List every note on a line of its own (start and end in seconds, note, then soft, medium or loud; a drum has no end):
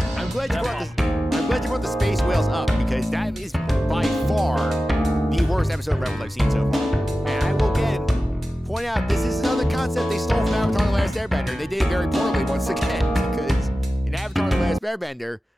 0.00 0.14 A#1 medium
0.16 0.29 A#1 medium
0.31 muted slap bass stroke soft
0.31 closed hi-hat medium
0.49 0.63 A#1 medium
0.64 0.82 A#2 medium
0.64 closed hi-hat medium
0.84 muted slap bass stroke soft
0.97 1.28 D#2 medium
0.97 1.30 A#3 medium
0.97 1.30 D#4 medium
0.97 1.30 G#4 medium
0.97 1.31 C5 medium
0.97 kick medium
0.97 closed hi-hat medium
1.31 1.80 A#3 medium
1.31 1.81 D#4 medium
1.31 1.81 G#4 medium
1.31 1.81 A#4 medium
1.31 snare loud
1.31 closed hi-hat medium
1.51 1.81 A#1 medium
1.66 closed hi-hat medium
1.84 2.16 A#3 medium
1.84 2.16 D#4 medium
1.84 2.16 G#4 medium
1.84 2.17 C5 medium
2.00 2.17 G#1 medium
2.00 closed hi-hat medium
2.18 2.67 A#3 medium
2.18 2.68 D#4 medium
2.18 2.68 G#4 medium
2.18 2.68 C5 medium
2.18 kick medium
2.34 2.50 G#1 medium
2.34 closed hi-hat medium
2.68 3.28 A1 medium
2.68 kick loud
2.68 closed hi-hat medium
3.02 closed hi-hat medium
3.35 muted slap bass stroke soft
3.35 closed hi-hat medium
3.54 3.67 E2 medium
3.68 3.99 G1 medium
3.68 4.00 A3 medium
3.68 4.00 D4 medium
3.68 4.01 G4 medium
3.68 4.01 C5 medium
3.68 kick medium
3.68 closed hi-hat medium
4.03 4.51 A#3 medium
4.03 4.52 D#4 medium
4.03 4.52 G#4 medium
4.03 4.52 C5 medium
4.03 muted slap bass stroke soft
4.03 snare loud
4.03 closed hi-hat medium
4.22 4.82 D#2 medium
4.38 closed hi-hat medium
4.55 4.86 A#3 medium
4.55 4.86 D#4 medium
4.55 4.87 G#4 medium
4.55 4.87 C5 medium
4.55 snare soft
4.71 5.02 D#5 medium
4.71 closed hi-hat medium
4.89 5.32 D2 medium
4.89 5.38 A#3 medium
4.89 5.38 D#4 medium
4.89 5.38 G#4 medium
4.89 5.38 A#4 medium
4.89 kick medium
5.05 5.36 F#5 medium
5.05 closed hi-hat medium
5.38 5.55 G1 medium
5.38 kick loud
5.38 closed hi-hat medium
5.58 5.71 G1 medium
5.72 muted slap bass stroke soft
5.72 closed hi-hat medium
5.91 6.04 G1 medium
6.05 6.22 G2 medium
6.05 closed hi-hat medium
6.25 muted slap bass stroke soft
6.39 6.69 C#2 medium
6.39 6.71 B3 medium
6.39 6.71 E4 medium
6.39 6.71 A4 medium
6.39 6.71 C#5 medium
6.39 kick medium
6.39 closed hi-hat medium
6.73 7.22 B3 medium
6.73 7.22 E4 medium
6.73 7.22 A4 medium
6.73 7.22 D5 medium
6.73 snare loud
6.73 closed hi-hat medium
6.92 7.22 G1 medium
7.08 closed hi-hat medium
7.25 7.57 B3 medium
7.25 7.57 E4 medium
7.25 7.57 A4 medium
7.25 7.57 D5 medium
7.25 snare soft
7.41 7.57 F#1 medium
7.41 closed hi-hat medium
7.59 8.08 B3 medium
7.59 8.08 E4 medium
7.59 8.08 A4 medium
7.59 8.09 C#5 medium
7.59 kick medium
7.75 7.91 F#1 medium
7.75 closed hi-hat medium
8.09 8.68 E1 medium
8.09 kick loud
8.09 closed hi-hat medium
8.42 closed hi-hat medium
8.76 muted slap bass stroke soft
8.76 closed hi-hat medium
8.96 9.09 B1 medium
9.09 9.40 E2 medium
9.09 9.41 B3 medium
9.09 9.42 E4 medium
9.09 9.42 A4 medium
9.09 9.42 D5 medium
9.09 kick medium
9.09 closed hi-hat medium
9.44 9.92 B3 medium
9.44 9.92 E4 medium
9.44 9.93 A4 medium
9.44 9.93 C#5 medium
9.44 muted slap bass stroke soft
9.44 snare loud
9.44 closed hi-hat medium
9.63 10.22 E2 medium
9.78 closed hi-hat medium
9.96 10.28 B3 medium
9.96 10.28 E4 medium
9.96 10.28 A4 medium
9.96 10.28 C#5 medium
9.96 snare soft
10.11 closed hi-hat medium
10.30 10.73 A1 medium
10.30 10.79 B3 medium
10.30 10.80 E4 medium
10.30 10.80 A4 medium
10.30 10.80 C#5 medium
10.30 kick medium
10.45 snare soft
10.64 floor tom medium
10.79 10.96 B1 medium
10.79 kick medium
10.79 closed hi-hat medium
10.98 11.11 B1 medium
11.13 muted slap bass stroke soft
11.13 closed hi-hat soft
11.31 11.45 B1 medium
11.47 11.63 B2 medium
11.47 closed hi-hat medium
11.66 muted slap bass stroke soft
11.80 12.10 D#2 medium
11.80 12.13 A#3 medium
11.80 12.13 D#4 medium
11.80 12.13 G#4 medium
11.80 12.13 C#5 medium
11.80 kick medium
11.80 closed hi-hat medium
12.14 12.63 A#3 medium
12.14 12.63 D#4 medium
12.14 12.63 G#4 medium
12.14 12.64 C#5 medium
12.14 snare medium
12.14 closed hi-hat medium
12.34 12.63 B1 medium
12.47 closed hi-hat medium
12.66 12.98 A#3 medium
12.66 12.98 D#4 medium
12.66 12.98 G#4 medium
12.66 12.98 C#5 medium
12.81 12.98 A#1 medium
12.81 closed hi-hat medium
13.00 13.49 A#3 medium
13.00 13.50 D#4 medium
13.00 13.50 G#4 medium
13.00 13.50 A#4 medium
13.00 kick medium
13.15 13.32 B1 medium
13.15 closed hi-hat medium
13.50 14.09 C2 medium
13.50 kick loud
13.50 closed hi-hat medium
13.83 closed hi-hat medium
14.17 muted slap bass stroke soft
14.17 closed hi-hat medium
14.35 14.49 F#2 medium
14.50 14.78 F#2 medium
14.50 14.78 A#3 medium
14.50 14.78 D#4 medium
14.50 14.78 G#4 medium
14.50 14.78 C5 medium
14.50 kick medium
14.50 closed hi-hat medium